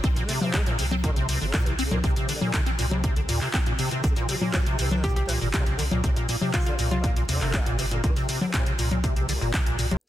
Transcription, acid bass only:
0.04 0.08 C4 loud
0.16 0.23 A#2 loud
0.29 0.39 C3 loud
0.41 0.52 C3 medium
0.54 0.58 D3 medium
0.66 0.77 A#2 loud
0.79 0.86 C3 medium
0.91 0.95 C4 loud
1.04 1.11 A#2 loud
1.16 1.27 C3 loud
1.29 1.39 C3 medium
1.41 1.45 D3 medium
1.54 1.64 A#2 loud
1.66 1.73 C3 medium
1.79 1.83 C4 loud
1.91 1.98 A#2 loud
2.04 2.14 C3 loud
2.16 2.27 C3 medium
2.29 2.33 D3 medium
2.41 2.52 A#2 loud
2.54 2.61 C3 medium
2.66 2.70 C4 loud
2.79 2.86 A#2 loud
2.91 3.02 C3 loud
3.04 3.14 C3 medium
3.16 3.21 D3 medium
3.29 3.39 A#2 loud
3.41 3.48 C3 medium
3.54 3.58 C4 loud
3.66 3.73 A#2 loud
3.79 3.89 C3 loud
3.91 4.02 C3 medium
4.04 4.08 D3 medium
4.16 4.27 A#2 loud
4.29 4.36 C3 medium
4.41 4.52 A#2 medium
4.54 4.61 A#2 loud
4.66 4.77 C3 loud
4.79 4.89 C3 medium
4.91 4.96 D3 medium
5.04 5.14 A#2 loud
5.16 5.23 C3 medium
5.29 5.39 A#2 medium
5.41 5.48 A#2 loud
5.54 5.64 C3 loud
5.66 5.77 C3 medium
5.79 5.83 D3 medium
5.91 6.02 A#2 loud
6.04 6.11 C3 medium
6.16 6.27 A#2 medium
6.29 6.36 A#2 loud
6.41 6.52 C3 loud
6.66 6.71 D3 medium
6.79 6.89 A#2 loud
6.91 6.98 C3 medium
7.04 7.14 A#2 medium
7.16 7.23 A#2 loud
7.29 7.39 C3 loud
7.41 7.52 C3 medium
7.66 7.77 A#2 loud
7.79 7.86 C3 medium
7.91 8.02 A#2 medium
8.04 8.11 A#2 loud
8.16 8.27 C3 loud
8.29 8.39 C3 medium
8.41 8.45 D3 medium
8.54 8.64 A#2 loud
8.66 8.73 C3 medium
8.79 8.89 A#2 medium
8.91 8.98 A#2 loud
9.04 9.14 C3 loud
9.16 9.27 C3 medium
9.29 9.33 D3 medium
9.41 9.52 A#2 loud
9.66 9.77 A#2 medium
9.79 9.86 A#2 loud
9.91 9.97 C3 loud

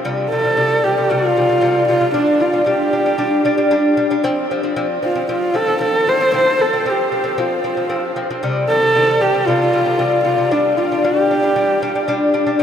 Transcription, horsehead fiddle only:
0.31 0.86 A4 medium
0.84 1.12 G4 medium
1.11 1.88 F4 loud
1.89 2.13 F4 medium
2.16 2.43 D4 medium
2.41 2.67 F4 medium
2.69 3.69 G4 medium
5.04 5.28 F4 medium
5.32 5.58 F4 medium
5.56 5.82 A4 loud
5.83 6.11 A4 medium
6.09 6.34 C5 loud
6.35 6.63 C5 loud
6.61 6.90 A4 medium
6.89 7.41 G4 medium
7.39 8.17 F4 medium
8.69 9.22 A4 loud
9.21 9.48 G4 medium
9.46 10.24 F4 loud
10.25 10.54 F4 medium
10.52 10.79 D4 medium
10.77 11.06 F4 medium
11.04 12.08 G4 medium

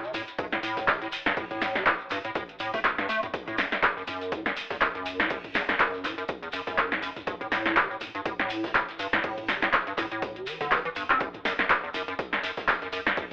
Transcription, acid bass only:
0.03 0.12 C3 loud
0.14 0.22 A2 medium
0.38 0.46 G2 loud
0.52 0.58 A2 loud
0.63 0.89 A2 loud
0.88 0.99 C3 loud
1.02 1.08 A2 medium
1.26 1.32 G2 loud
1.37 1.45 A2 loud
1.51 1.77 A2 loud
1.75 1.84 C3 loud
1.86 1.94 A2 medium
2.11 2.18 G2 loud
2.25 2.31 A2 loud
2.35 2.43 A2 loud
2.60 2.71 A2 loud
2.74 2.80 A3 loud
2.98 3.07 G2 loud
3.09 3.21 A3 loud
3.23 3.26 A2 medium
3.48 3.56 A2 loud
3.58 3.66 F#2 medium
3.83 3.90 E2 loud
3.97 4.03 F#2 loud
4.07 4.34 F#2 loud
4.32 4.44 A2 loud
4.46 4.52 F#2 medium
4.70 4.76 E2 loud
4.81 4.89 F#2 loud
4.95 5.21 F#2 loud
5.20 5.28 A2 loud
5.30 5.38 F#2 medium
5.55 5.63 E2 loud
5.69 5.75 F#2 loud
5.79 6.05 F#2 loud
6.04 6.16 A2 loud
6.18 6.24 F#2 medium
6.42 6.48 E2 loud
6.53 6.61 F#2 loud
6.67 6.93 F#2 loud
6.92 7.01 A2 loud
7.02 7.10 F#2 medium
7.27 7.35 G2 loud
7.41 7.47 A2 loud
7.52 7.78 A2 loud
7.76 7.88 C3 loud
7.90 7.96 A2 medium
8.15 8.21 G2 loud
8.26 8.33 A2 loud
8.39 8.65 A2 loud
8.64 8.73 C3 loud
8.75 8.82 A2 medium
8.99 9.07 G2 loud
9.13 9.19 A2 loud
9.24 9.50 A2 loud
9.48 9.60 C3 loud
9.62 9.68 A2 medium
9.87 9.93 G2 loud
9.98 10.05 A2 loud
10.12 10.38 A2 loud
10.36 10.48 C3 loud
10.47 10.58 E3 medium
10.61 10.73 D3 loud
10.71 10.79 E3 medium
10.85 10.89 E3 loud
10.96 11.04 G2 medium
11.10 11.19 C4 medium
11.21 11.28 F#2 loud
11.45 11.53 F#2 medium
11.59 11.65 F#2 medium
11.84 11.90 E2 loud
11.94 12.02 F#2 loud
12.08 12.14 F#2 loud
12.33 12.39 F#2 medium
12.43 12.51 F#2 medium
12.68 12.76 E2 loud
12.82 12.88 F#2 loud
12.92 13.00 F#2 loud
13.17 13.25 F#2 medium

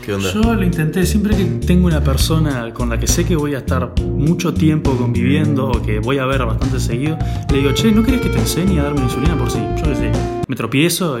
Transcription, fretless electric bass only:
0.43 0.67 A#1 medium
1.02 1.14 D2 medium
1.32 1.56 A#2 medium
1.61 1.85 D2 medium
1.90 2.15 D2 medium
2.20 2.44 A#1 medium
2.79 3.03 A#1 medium
3.09 3.33 A#1 medium
3.67 3.79 F2 medium
3.97 4.21 A#1 medium
4.56 4.68 F#2 medium
4.85 5.09 A#2 medium
5.14 5.43 F#2 medium
5.43 5.68 A2 medium
5.73 5.98 A#1 medium
6.32 6.56 A#1 medium
6.62 6.86 A#1 medium
7.20 7.32 A#1 medium
7.50 7.74 A#1 medium
7.79 muted fretless electric bass stroke soft
7.93 8.06 A1 medium
8.23 8.47 A#1 medium
8.68 8.80 D2 medium
8.96 9.09 A#1 medium
9.12 muted fretless electric bass stroke soft
9.26 9.50 A#1 medium
9.70 9.82 A1 medium
9.99 10.23 A#1 medium

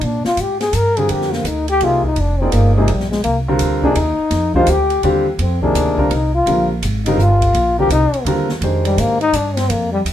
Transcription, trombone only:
0.03 0.25 D4 medium
0.26 0.42 F4 medium
0.41 0.60 G4 medium
0.61 0.77 G#4 medium
0.76 1.00 A#4 loud
0.98 1.12 G#4 medium
1.11 1.33 G4 medium
1.32 1.48 A#3 medium
1.47 1.69 D#4 medium
1.70 1.86 G4 loud
1.84 2.05 F4 medium
2.06 2.21 D#4 medium
2.20 2.42 D4 medium
2.40 2.56 C4 medium
2.54 2.74 A#3 medium
2.75 2.92 G#3 medium
2.91 3.09 G3 medium
3.10 3.23 G#3 medium
3.24 3.38 A#3 medium
3.83 3.98 D4 medium
3.97 4.54 D#4 medium
4.55 4.72 F4 medium
4.70 5.05 G4 medium
5.41 5.62 C4 medium
5.62 6.15 D4 medium
6.13 6.34 D#4 medium
6.34 6.68 F4 loud
7.06 7.22 D#4 medium
7.20 7.79 F4 medium
7.80 7.91 G4 loud
7.92 8.25 D#4 medium
8.86 9.01 G3 loud
9.00 9.20 A#3 medium
9.21 9.37 D#4 loud
9.35 9.58 D4 medium
9.56 9.72 C4 medium
9.70 9.91 A#3 medium
9.92 10.00 G3 medium

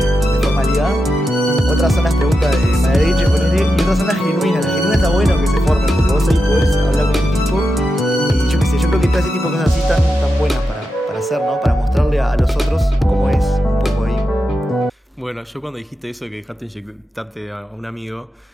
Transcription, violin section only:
0.00 0.18 G6 loud
0.23 0.40 E6 medium
0.43 0.61 D6 medium
0.64 0.82 E6 loud
0.85 1.03 C#6 medium
1.06 1.24 B5 medium
1.27 1.86 F#6 loud
1.90 2.07 D6 medium
2.10 2.28 C#6 medium
2.32 2.91 E6 loud
2.95 3.54 F#6 loud
3.58 3.76 D6 medium
3.79 3.97 C#6 medium
3.99 4.17 E6 medium
4.20 4.38 C#6 medium
4.42 4.59 B5 medium
4.63 5.22 F#6 loud
5.26 5.43 D6 medium
5.46 5.64 C#6 medium
5.68 6.27 E6 medium
6.30 6.89 G6 medium
6.94 7.11 E6 medium
7.14 7.32 D6 medium
7.36 7.53 E6 loud
7.56 7.74 C#6 medium
7.78 7.95 B5 medium
7.99 8.58 F#6 loud
8.61 8.79 D6 medium
8.82 9.00 C#6 medium
9.03 9.62 E6 loud
9.66 10.25 F#5 loud
10.29 10.47 D5 medium
10.50 10.68 C#5 medium
10.70 10.88 E5 medium
10.91 11.09 C#5 medium
11.13 11.31 B4 medium
11.34 11.93 F#5 loud
11.97 12.15 D5 medium
12.18 12.36 C#5 medium
12.39 12.98 E5 medium
13.01 13.61 G5 medium
13.65 13.83 E5 medium
13.86 14.03 D5 medium
14.07 14.24 E5 medium
14.28 14.45 C#5 medium
14.49 14.67 B4 medium
14.70 14.90 F#5 loud

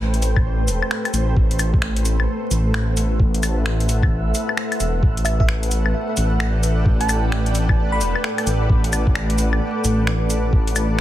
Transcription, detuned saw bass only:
0.00 0.44 A1 loud
0.45 0.69 A1 medium
0.68 0.81 E1 medium
1.13 1.35 A1 medium
1.36 2.27 A1 loud
2.51 3.19 A1 medium
3.19 4.10 A1 loud
4.11 4.33 A1 medium
4.80 5.02 E1 medium
5.03 5.93 A1 loud
6.17 6.85 A1 medium
6.86 7.76 A1 loud
7.78 8.02 A1 medium
8.00 8.14 E1 medium
8.46 8.68 A1 medium
8.70 9.60 A1 loud
9.84 10.52 A1 medium
10.53 11.01 A1 loud

